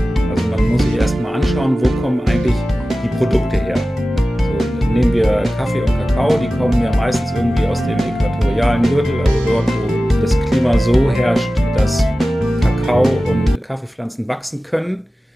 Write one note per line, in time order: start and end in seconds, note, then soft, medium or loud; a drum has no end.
0.00 0.16 A1 medium
0.00 0.16 D3 medium
0.00 0.16 F3 medium
0.00 0.16 A3 medium
0.00 0.15 D4 medium
0.00 0.16 D4 medium
0.00 0.75 D4 medium
0.00 0.76 F4 medium
0.00 0.16 G4 medium
0.00 0.75 A4 loud
0.00 0.77 A4 medium
0.16 0.34 E2 medium
0.16 0.37 F3 soft
0.16 0.37 A3 medium
0.16 0.37 C4 medium
0.16 0.37 D4 medium
0.16 0.36 A4 medium
0.16 kick medium
0.16 closed hi-hat medium
0.37 0.55 F2 medium
0.37 0.58 D3 medium
0.37 0.59 F3 medium
0.37 0.58 A3 medium
0.37 0.58 D4 medium
0.37 0.57 D4 medium
0.37 0.57 A#4 medium
0.37 snare medium
0.37 closed hi-hat medium
0.58 0.79 C2 medium
0.58 0.78 F3 soft
0.58 0.79 A3 medium
0.58 0.79 D4 medium
0.58 0.79 E4 medium
0.58 0.79 C5 medium
0.58 kick medium
0.58 open hi-hat medium
0.79 0.94 D2 loud
0.79 0.93 D3 loud
0.79 0.94 F3 loud
0.79 0.94 A3 loud
0.79 0.94 D4 medium
0.79 0.94 D4 loud
0.79 0.94 F4 medium
0.79 0.94 A4 loud
0.79 2.23 A4 medium
0.79 kick loud
0.79 snare loud
0.79 crash medium
0.99 1.15 D2 loud
0.99 1.16 F3 loud
0.99 1.15 A3 loud
0.99 1.14 D4 loud
0.99 1.15 F4 loud
0.99 kick loud
0.99 snare loud
1.42 1.57 D2 medium
1.42 1.58 F3 loud
1.42 1.58 A3 loud
1.42 1.56 D4 medium
1.42 1.57 D4 loud
1.42 1.57 F4 loud
1.42 kick loud
1.42 snare loud
1.83 1.99 D2 loud
1.83 2.00 F3 loud
1.83 1.99 A3 medium
1.83 1.98 D4 loud
1.83 1.99 D4 loud
1.83 1.99 F4 medium
1.83 kick loud
1.83 snare loud
2.26 2.41 D2 loud
2.26 2.42 F3 medium
2.26 2.42 A3 medium
2.26 2.41 D4 loud
2.26 2.41 D4 medium
2.26 2.42 F4 loud
2.26 2.49 C5 medium
2.26 kick loud
2.26 snare loud
2.26 crash medium
2.46 2.80 A1 loud
2.46 2.69 A2 medium
2.46 2.69 E3 medium
2.46 2.69 G3 medium
2.46 4.14 C4 medium
2.46 2.69 C4 medium
2.46 2.70 C4 medium
2.46 2.68 E4 medium
2.46 4.15 G4 soft
2.46 2.69 A4 medium
2.46 4.15 A4 medium
2.46 2.91 D5 medium
2.46 kick medium
2.46 closed hi-hat medium
2.69 2.90 G3 soft
2.69 2.91 A#3 medium
2.69 2.91 C4 soft
2.69 2.90 E4 soft
2.69 2.90 G4 medium
2.69 kick medium
2.69 closed hi-hat medium
2.80 3.07 C2 medium
2.89 3.12 E3 medium
2.89 3.12 G3 medium
2.89 3.11 C4 medium
2.89 3.12 E4 medium
2.89 3.10 E4 medium
2.89 3.31 E5 loud
2.89 snare loud
2.89 closed hi-hat medium
3.11 3.72 A1 medium
3.11 3.32 G3 soft
3.11 3.33 A#3 medium
3.11 3.33 C4 soft
3.11 3.33 E4 soft
3.11 3.33 G4 medium
3.11 closed hi-hat medium
3.31 3.54 A2 medium
3.31 3.54 E3 medium
3.31 3.55 G3 medium
3.31 3.55 C4 medium
3.31 3.54 C4 medium
3.31 3.52 E4 medium
3.31 3.54 A4 medium
3.31 3.76 E5 loud
3.31 kick medium
3.31 closed hi-hat medium
3.54 3.75 G3 soft
3.54 3.76 A#3 medium
3.54 3.75 C4 soft
3.54 3.75 E4 soft
3.54 3.75 G4 medium
3.54 kick medium
3.54 closed hi-hat medium
3.74 3.94 G1 medium
3.74 3.96 E3 medium
3.74 3.97 G3 medium
3.74 3.97 C4 medium
3.74 3.96 C4 medium
3.74 3.95 E4 medium
3.74 3.97 A4 medium
3.74 4.18 C5 medium
3.74 snare medium
3.74 closed hi-hat medium
3.96 4.15 G1 medium
3.96 4.18 G3 soft
3.96 4.18 A#3 medium
3.96 4.18 C4 soft
3.96 4.18 E4 soft
3.96 4.18 G4 medium
3.96 closed hi-hat medium
4.16 4.50 A#1 loud
4.16 4.39 A#2 medium
4.16 4.39 F3 medium
4.16 4.39 A#3 medium
4.16 5.83 D4 medium
4.16 4.39 D4 medium
4.16 4.37 D4 medium
4.16 5.84 F4 medium
4.16 5.01 A#4 loud
4.16 4.39 A#4 medium
4.16 5.85 A#4 medium
4.16 kick loud
4.16 closed hi-hat medium
4.38 4.59 F3 soft
4.38 4.60 A#3 soft
4.38 4.61 C4 medium
4.38 4.60 D4 medium
4.38 4.60 A4 medium
4.38 kick medium
4.38 closed hi-hat medium
4.50 4.77 D2 medium
4.60 4.81 A#2 medium
4.60 4.82 F3 medium
4.60 4.82 A#3 medium
4.60 4.80 D4 medium
4.60 4.81 F4 medium
4.60 snare loud
4.60 closed hi-hat medium
4.81 5.42 C2 medium
4.81 5.02 F3 soft
4.81 5.03 A#3 soft
4.81 5.03 C4 medium
4.81 5.03 D4 medium
4.81 5.02 A4 medium
4.81 kick medium
4.81 closed hi-hat medium
5.02 5.24 A#2 medium
5.02 5.24 F3 medium
5.02 5.24 A#3 medium
5.02 5.24 D4 medium
5.02 5.23 D4 medium
5.02 5.42 A#4 medium
5.02 5.23 A#4 medium
5.02 kick medium
5.02 closed hi-hat medium
5.24 5.44 F3 soft
5.24 5.45 A#3 soft
5.24 5.45 C4 medium
5.24 5.45 D4 medium
5.24 5.45 A4 medium
5.24 kick medium
5.24 closed hi-hat medium
5.43 5.63 A#1 medium
5.43 5.66 A#2 medium
5.43 5.67 F3 medium
5.43 5.66 A#3 medium
5.43 5.67 D4 medium
5.43 5.66 A#4 medium
5.43 5.66 D5 medium
5.43 snare medium
5.43 closed hi-hat medium
5.47 5.65 D4 medium
5.64 5.85 A#1 medium
5.64 5.87 F3 soft
5.64 5.88 A#3 soft
5.64 5.88 D4 soft
5.64 5.88 E4 medium
5.64 5.88 C5 loud
5.64 5.87 C5 medium
5.64 closed hi-hat medium
5.86 6.14 F1 loud
5.86 6.09 F2 medium
5.86 6.09 C3 medium
5.86 6.09 F3 medium
5.86 6.08 A3 medium
5.86 9.21 C4 medium
5.86 6.09 C4 medium
5.86 6.07 C4 medium
5.86 9.22 F4 medium
5.86 6.09 A4 medium
5.86 9.23 A4 medium
5.86 6.29 D5 loud
5.86 kick loud
5.86 closed hi-hat medium
6.08 6.29 F3 soft
6.08 6.30 A3 soft
6.08 6.30 A#3 medium
6.08 6.30 C4 medium
6.08 6.29 G4 medium
6.08 kick medium
6.08 closed hi-hat medium
6.19 6.53 A1 medium
6.28 6.51 C3 medium
6.28 6.51 F3 medium
6.28 6.51 A3 medium
6.28 6.50 C4 medium
6.28 6.50 F4 medium
6.28 6.70 E5 loud
6.28 snare loud
6.28 closed hi-hat medium
6.51 7.12 G1 medium
6.51 6.71 F3 soft
6.51 6.72 A3 medium
6.51 6.73 A#3 medium
6.51 6.72 C4 soft
6.51 6.72 G4 medium
6.51 closed hi-hat medium
6.71 6.93 F2 medium
6.71 6.93 C3 medium
6.71 6.94 F3 medium
6.71 6.93 A3 medium
6.71 6.92 C4 loud
6.71 6.94 C4 medium
6.71 6.94 A4 medium
6.71 8.79 F5 loud
6.71 kick medium
6.71 closed hi-hat medium
6.93 7.13 F3 soft
6.93 7.14 A3 soft
6.93 7.15 A#3 medium
6.93 7.15 C4 soft
6.93 7.15 G4 medium
6.93 kick medium
6.93 closed hi-hat medium
7.14 7.33 F1 medium
7.14 7.35 C3 medium
7.14 7.36 F3 medium
7.14 7.35 A3 medium
7.14 7.36 C4 medium
7.14 7.34 C4 medium
7.14 7.36 A4 medium
7.14 snare medium
7.14 closed hi-hat medium
7.35 7.54 F1 loud
7.35 7.56 F3 soft
7.35 7.56 A3 medium
7.35 7.57 A#3 medium
7.35 7.56 C4 medium
7.35 7.57 G4 medium
7.35 closed hi-hat medium
7.56 7.89 F1 loud
7.56 7.78 F2 medium
7.56 7.78 C3 medium
7.56 7.78 F3 loud
7.56 7.78 A3 medium
7.56 7.78 C4 medium
7.56 7.77 C4 medium
7.56 7.78 A4 loud
7.56 kick loud
7.56 closed hi-hat medium
7.78 7.98 F3 soft
7.78 7.99 A3 medium
7.78 8.00 A#3 medium
7.78 7.99 C4 medium
7.78 7.99 G4 medium
7.78 closed hi-hat medium
7.89 8.16 A1 medium
7.98 8.20 C3 medium
7.98 8.20 F3 medium
7.98 8.21 A3 medium
7.98 8.20 A3 medium
7.98 8.19 C4 medium
7.98 8.20 F4 medium
7.98 snare loud
7.98 closed hi-hat medium
8.20 8.80 G1 medium
8.20 8.41 F3 medium
8.20 8.41 A3 medium
8.20 8.41 C4 medium
8.20 8.42 C4 medium
8.20 8.41 A4 medium
8.20 kick medium
8.20 closed hi-hat medium
8.41 8.62 F2 medium
8.41 8.63 C3 medium
8.41 8.63 F3 medium
8.41 8.62 A3 medium
8.41 8.61 C4 loud
8.41 8.63 F4 medium
8.41 8.62 A#4 medium
8.41 kick medium
8.41 closed hi-hat medium
8.62 8.82 F3 medium
8.62 8.83 A3 medium
8.62 8.83 C4 medium
8.62 8.84 C4 medium
8.62 8.83 A4 medium
8.62 kick medium
8.62 closed hi-hat medium
8.83 9.02 F1 medium
8.83 9.04 C3 medium
8.83 9.05 F3 medium
8.83 9.05 A3 medium
8.83 9.03 C4 medium
8.83 9.05 F4 medium
8.83 9.28 A4 medium
8.83 9.04 A#4 medium
8.83 snare loud
8.83 closed hi-hat medium
9.04 9.23 F1 medium
9.04 9.26 F3 soft
9.04 9.26 A3 medium
9.04 9.26 C4 medium
9.04 9.25 E4 medium
9.04 9.26 C5 medium
9.04 closed hi-hat medium
9.25 9.53 C2 loud
9.25 9.47 C3 medium
9.25 9.47 G3 medium
9.25 9.46 A#3 medium
9.25 12.16 C4 medium
9.25 12.16 E4 medium
9.25 9.47 E4 medium
9.25 9.45 E4 medium
9.25 10.11 G4 loud
9.25 12.17 G4 medium
9.25 9.46 A#4 loud
9.25 12.18 A#4 medium
9.25 kick loud
9.25 crash loud
9.46 9.67 G3 medium
9.46 9.68 A#3 medium
9.46 9.68 E4 medium
9.46 9.67 C5 medium
9.46 closed hi-hat medium
9.58 9.84 A#1 medium
9.68 9.89 C3 medium
9.68 9.89 G3 medium
9.68 9.89 A#3 medium
9.68 9.90 E4 medium
9.68 9.87 E4 medium
9.68 9.88 C5 medium
9.68 snare loud
9.68 closed hi-hat medium
9.89 10.07 A1 medium
9.89 10.09 G3 medium
9.89 10.09 A#3 medium
9.89 10.10 C4 medium
9.89 10.10 E4 medium
9.89 10.10 A4 medium
9.89 closed hi-hat medium
10.09 10.28 G1 medium
10.09 10.31 C3 medium
10.09 10.31 G3 medium
10.09 10.30 A#3 medium
10.09 10.32 A#3 medium
10.09 10.29 E4 medium
10.09 10.31 G4 medium
10.09 10.54 A#4 loud
10.09 kick loud
10.09 closed hi-hat medium
10.30 10.49 D2 medium
10.30 10.50 G3 soft
10.30 10.51 A#3 soft
10.30 10.53 C4 medium
10.30 10.52 E4 medium
10.30 10.52 A4 medium
10.30 kick medium
10.30 closed hi-hat medium
10.51 10.70 E2 medium
10.51 10.73 C3 medium
10.51 10.73 G3 medium
10.51 10.72 A#3 medium
10.51 10.73 E4 medium
10.51 10.71 E4 medium
10.51 10.73 A#4 medium
10.51 10.93 C5 medium
10.51 snare loud
10.51 closed hi-hat medium
10.73 10.91 A#1 loud
10.73 10.93 G3 soft
10.73 10.94 A#3 medium
10.73 10.94 E4 medium
10.73 10.94 C5 medium
10.73 kick medium
10.73 open hi-hat medium
10.94 11.21 C2 loud
10.94 11.15 C3 medium
10.94 11.15 G3 medium
10.94 11.14 A#3 medium
10.94 11.15 E4 medium
10.94 11.13 E4 medium
10.94 11.09 A#4 loud
10.94 11.14 A#4 loud
10.94 kick loud
10.94 closed hi-hat medium
11.08 11.17 D5 medium
11.15 11.35 G3 soft
11.15 11.36 A#3 medium
11.15 11.36 E4 medium
11.15 11.35 C5 medium
11.15 11.59 C5 loud
11.15 closed hi-hat medium
11.26 11.53 A#1 medium
11.36 11.57 C3 medium
11.36 11.57 G3 medium
11.36 11.56 A#3 medium
11.36 11.58 E4 medium
11.36 11.55 E4 medium
11.36 11.56 C5 medium
11.36 snare loud
11.36 closed hi-hat medium
11.56 11.75 A1 medium
11.56 11.77 G3 soft
11.56 11.77 A#3 medium
11.56 11.79 C4 medium
11.56 11.78 E4 medium
11.56 11.78 A4 medium
11.56 11.79 D5 loud
11.56 kick medium
11.56 closed hi-hat medium
11.78 11.96 G1 loud
11.78 11.99 C3 medium
11.78 11.99 G3 medium
11.78 11.99 A#3 medium
11.78 11.98 A#3 medium
11.78 11.97 E4 medium
11.78 11.99 G4 medium
11.78 11.99 E5 loud
11.78 kick loud
11.78 closed hi-hat medium
11.98 12.17 D2 medium
11.98 12.19 G3 soft
11.98 12.20 A#3 medium
11.98 12.21 C4 medium
11.98 12.20 E4 medium
11.98 12.19 A4 medium
11.98 12.09 E5 loud
11.98 kick medium
11.98 closed hi-hat medium
12.19 12.38 E2 medium
12.19 12.41 C3 medium
12.19 12.41 G3 medium
12.19 12.41 A#3 medium
12.19 12.62 C4 soft
12.19 12.62 E4 soft
12.19 12.41 E4 medium
12.19 12.39 E4 medium
12.19 12.63 G4 soft
12.19 12.41 A#4 medium
12.19 12.63 A#4 loud
12.19 12.63 A5 medium
12.19 snare loud
12.19 closed hi-hat medium
12.40 12.59 A1 loud
12.40 12.62 G3 soft
12.40 12.63 A#3 medium
12.40 12.62 A#3 medium
12.40 12.62 E4 medium
12.40 12.62 G4 medium
12.40 open hi-hat medium
12.61 12.89 A#1 loud
12.61 12.83 A#2 medium
12.61 12.83 D3 medium
12.61 12.84 F3 medium
12.61 13.55 A#3 medium
12.61 12.83 A#3 medium
12.61 13.55 D4 medium
12.61 12.83 D4 medium
12.61 12.83 D4 loud
12.61 13.55 F4 medium
12.61 13.47 A4 loud
12.61 12.83 A4 loud
12.61 12.82 A4 medium
12.61 13.55 A5 medium
12.61 kick loud
12.61 closed hi-hat medium
12.83 13.03 F3 soft
12.83 13.03 A#3 medium
12.83 13.04 D4 medium
12.83 13.04 A4 medium
12.83 13.03 A#4 medium
12.83 closed hi-hat medium
12.94 13.21 G1 loud
13.04 13.25 F3 medium
13.04 13.25 A#3 medium
13.04 13.26 D4 medium
13.04 13.25 D4 medium
13.04 13.23 A4 medium
13.04 13.25 A#4 medium
13.04 snare loud
13.04 closed hi-hat medium
13.25 13.43 F1 medium
13.25 13.46 F3 medium
13.25 13.46 A#3 medium
13.25 13.47 C4 medium
13.25 13.46 D4 medium
13.25 13.46 A4 medium
13.25 closed hi-hat medium
13.46 13.55 F2 medium
13.46 13.55 A#2 medium
13.46 13.55 D3 medium
13.46 13.55 F3 medium
13.46 13.55 A#3 medium
13.46 13.55 D4 medium
13.46 13.55 G4 medium
13.46 13.55 A4 loud
13.46 13.55 A#4 loud
13.46 kick loud
13.46 closed hi-hat medium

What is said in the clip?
Also man muss sich erstmal anschauen, wo kommen eigentlich die Produkte her. So nehmen wir Kaffee und Kakao, die kommen ja meistens irgendwie aus dem äquatorialen Gürtel, also dort, wo das Klima so herrscht, dass Kakao und Kaffeepflanzen wachsen können.